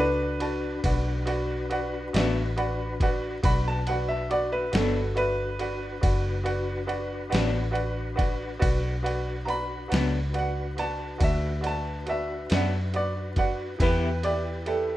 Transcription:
Already playing: C#2 D4 F#4 B4 D5 F#5
0.00 D4 B4
0.40 F#4 B4 D5 A5, ride
0.84 B1 F#4 B4 D5 F#5, kick, ride
1.26 F#4 B4 D5 F#5, ride
1.70 F#4 B4 D5 F#5, ride
2.13 A1 F#3 B3 D4 F#4 B4 D5 E5, snare, ride
2.18 B2
2.57 F#4 B4 D5 F#5 B5, ride
3.00 F#4 B4 D5 F#5, kick, ride
3.43 B1 D4 F#4 B4 D5 F#5 B5, kick, ride
3.68 A5
3.87 F#4 B4 D5 F#5, ride
4.08 E5
4.30 F#4 B4 D5 F#5, ride
4.53 B4
4.72 G1 F#3 B3 D4 F#4 A4 B4 D5 F#5, snare, ride
4.76 B2
5.15 F#4 B4 D5 E5, ride
5.59 F#4 B4 D5 F#5, ride
6.01 F#1 F#4 B4 D5 F#5, kick, ride
6.44 F#4 B4 D5 F#5, ride
6.87 F#4 B4 D5 F#5, ride
7.30 A1 B3 D4 F#4 B4 D5 F#5, ride
7.35 B2 F#3, snare
7.71 F#4 B4 D5 F#5
7.75 ride
8.16 F#4 B4 D5 F#5, kick, ride
8.59 B1 D4 F#4 B4 D5 F#5, kick, ride
9.03 F#4 B4 D5 F#5, ride
9.45 F#4 B4 D5 F#5 A#5, ride
9.50 B5
9.88 D4 F#4 B4 D5 F#5, ride
9.92 C#2 B2 F#3 B3, snare
10.34 F#4 B4 D5 F#5, ride
10.39 F#5
10.77 F#4 B4 D5 F#5 A5, ride
11.18 D2 F#4 B4 D5 F#5, kick, ride
11.24 E5
11.61 F#4 B4 D5 F#5, ride
11.67 A5
12.06 F#4 B4 D5 E5 F#5, ride
12.50 F#2 B2 F#3 B3 D4 F#4 B4 D5 F#5, snare, ride
12.94 F#4 B4 D5 F#5, ride
13.36 F#4 B4 D5 F#5, kick, ride
13.77 E2 E4 G4 B4, kick, ride
13.81 E3 B3 E4 G4 B4 E5 G5
14.23 G4 B4 D5 E5 G5, ride
14.66 G4 A4 B4 E5 G5, ride

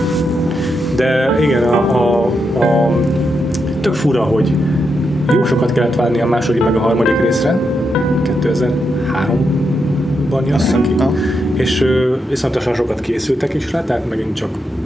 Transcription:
Already playing: E3 G3 B3 D4 B4
1.29 A3 A4
1.73 G3 G4
2.62 D3 F#3 C4 C5
4.40 D3 F#3 C4
5.29 C3 D#3 A3 B3 B4
6.61 A3 A4
7.06 C4 C5
7.95 D3 F#3 B3 C4 B4
9.28 D3 F#3 C4
10.57 E2 G3
10.61 A3 B3
10.66 D4 F4
10.75 F#4

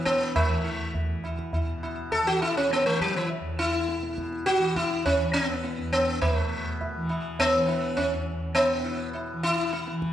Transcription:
Already playing: E2 B2 E3
0.05 B3, tabla ke
0.21 tabla te
0.36 A3, tabla na, tabla ge
0.44 E3
0.64 E4
0.94 tabla tin, tabla ge
1.03 E2
1.24 E4, tabla na
1.39 tabla ke
1.53 E4, tabla tin, tabla ge
1.62 B2
1.83 E4, tabla na
2.12 A4, tabla tin, tabla ge
2.22 E3
2.27 F#4
2.41 E4, tabla na
2.57 C#4
2.71 B3, tabla te
2.81 E3
2.85 A3, tabla te
3.01 F#3, tabla ke
3.15 E3, tabla te
3.30 tabla tin
3.41 E2
3.59 E4
3.88 tabla te
3.99 B2, tabla te
4.18 tabla ke
4.33 tabla te
4.46 F#4, tabla te
4.58 E3
4.62 tabla te
4.76 E4, tabla ke
4.91 tabla te
5.06 C#4, tabla na, tabla ge
5.18 E3
5.33 C4, tabla te
5.48 B3
5.63 E4, tabla te
5.77 E2, tabla te
5.93 B3, tabla ke
6.08 tabla te
6.22 A3, tabla na, tabla ge
6.36 B2
6.81 tabla tin, tabla ge
6.95 E3
7.09 E4, tabla na
7.39 B3, tabla tin, tabla ge
7.54 E3
7.68 E4, tabla na
7.97 C#4, tabla tin, tabla ge
8.14 E2
8.55 B3, tabla na
8.73 B2
8.84 E4
9.13 E4, tabla tin
9.33 E3
9.43 E4
9.73 E4, tabla te
9.87 E3, tabla te
10.02 tabla ke

